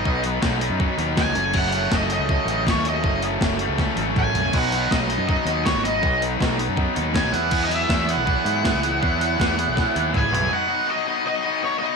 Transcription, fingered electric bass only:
\new Staff \with { instrumentName = "Fingered electric bass" } { \clef bass \time 4/4 \key b \mixolydian \tempo 4 = 161 b,,4 b,,8. fis,8 r16 dis,8. cis,16 fis,,8~ | fis,,4 fis,,8. cis,8 r16 a,,8. dis,8. | fis,,4 fis,,8. cis,8 r16 gis,,8 a,,8 b,,8 | b,,4 b,,8. fis,8 r16 dis,8. gis,,8. |
b,,4 b,,8. fis,8 r16 dis,8. b,,16 e,8~ | e,4 e,8. b,,8 r16 gis,8. cis,8. | e,4 e,8. b,,8 r16 dis,8 cis,8 b,,8 | r1 | }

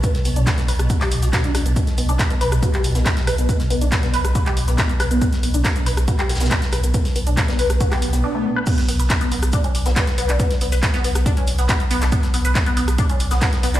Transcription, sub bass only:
\new Staff \with { instrumentName = "Sub bass" } { \clef bass \time 4/4 \key b \minor \tempo 4 = 139 r8 b,,16 b,,16 r8 b,,16 b,,16 r8 b,,16 b,,16 r8 b,,16 b,,16 | r8 b,,16 b,,16 r8 b,,16 b,,16 r8 b,,16 b,,16 r8 b,,16 b,,16 | r8 b,,16 b,,16 r8 b,,16 b,,16 r8 b,,16 b,,16 r8 b,,16 b,,16 | r8 b,,16 b,,16 r8 b,,16 b,,16 r8 b,,16 b,,16 r8 b,,16 b,,16 |
r8 b,,16 b,,16 r8 b,,16 b,,16 r8 b,,16 b,,16 r4 | r8 b,,16 b,,16 r8 b,,16 b,,16 r8 b,,16 b,,16 r8 b,,16 b,,16 | r8 b,,16 b,,16 r8 b,,16 b,,16 r8 b,,16 b,,16 r8 b,,16 b,,16 | r8 b,,16 b,,16 r8 b,,16 b,,16 r8 b,,16 b,,16 r8 b,,16 b,,16 | }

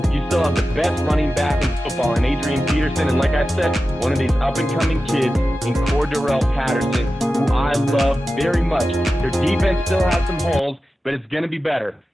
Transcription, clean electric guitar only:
\new Staff \with { instrumentName = "Clean electric guitar" } { \time 4/4 \key bes \minor \tempo 4 = 113 r8 <f' aes' ees''>8. r8. <f' aes' ees''>8 r16 <f' aes' ees''>16 r4 | r8 <f' aes' ees''>8. r8. <f' aes' ees''>8 r16 <f' aes' ees''>16 r4 | r8 <des' aes' c''>8. r8. <des' aes' c''>8 r16 <des' aes' c''>16 r4 | r8 <des' aes' c''>8. r8. <des' aes' c''>8 r16 <des' aes' c''>16 des''8 f''8 |
r8 <f' aes' ees''>8. r8. <f' aes' ees''>8 r16 <f' aes' ees''>16 r4 | }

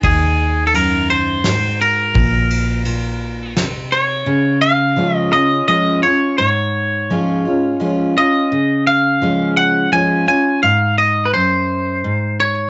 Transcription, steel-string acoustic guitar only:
\new Staff \with { instrumentName = "Steel-string acoustic guitar" } { \clef bass \time 3/4 \key des \major \tempo 4 = 85 << { r2. | r2. | r4 <f aes des' f'>8 <des' f'>8 <f aes des' f'>8 <des' f'>8 | r4 <f aes des' f'>8 <des' f'>8 <f aes des' f'>8 <des' f'>8 |
r4 <f aes des'>4 <f aes des' f'>8 <des' f'>8 | r2. | } \\ { ees4 ges,4 aes,4 | bes,4 bes,4 c4 | des2 r4 | aes,2 r4 |
des2 r4 | aes,4 ges,4 aes,4 | } >> }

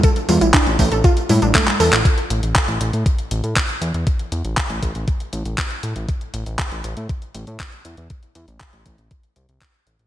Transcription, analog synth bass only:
\new Staff \with { instrumentName = "Analog synth bass" } { \clef bass \time 4/4 \key a \minor \tempo 4 = 119 r8 e,16 a,,16 r16 a,,16 a,,16 a,,16 r8 a,16 a,,16 r8 e,16 a,,16 | r8 a,,16 a,,16 r16 a,,16 a,,16 a,16 r8 a,,16 a,16 r8 e,16 e,16 | r8 e,16 a,,16 r16 a,,16 a,,16 a,,16 r8 a,,16 a,,16 r8 a,16 a,,16 | r8 a,,16 a,,16 r16 a,,16 a,,16 a,16 r8 a,,16 a,16 r8 e,16 e,16 |
r8 e,16 a,,16 r16 a,,16 a,,16 a,,16 r8 c,16 c,16 r8 a,,16 a,,16 | }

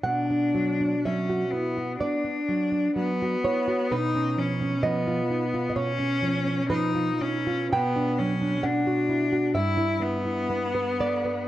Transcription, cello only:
\new Staff \with { instrumentName = "Cello" } { \time 4/4 \key b \minor \tempo 4 = 63 d'4 cis'8 b8 d'4 b4 | dis'8 cis'8 b4 cis'4 dis'8 cis'8 | \key e \dorian b8 cis'8 d'4 e'8 b4. | }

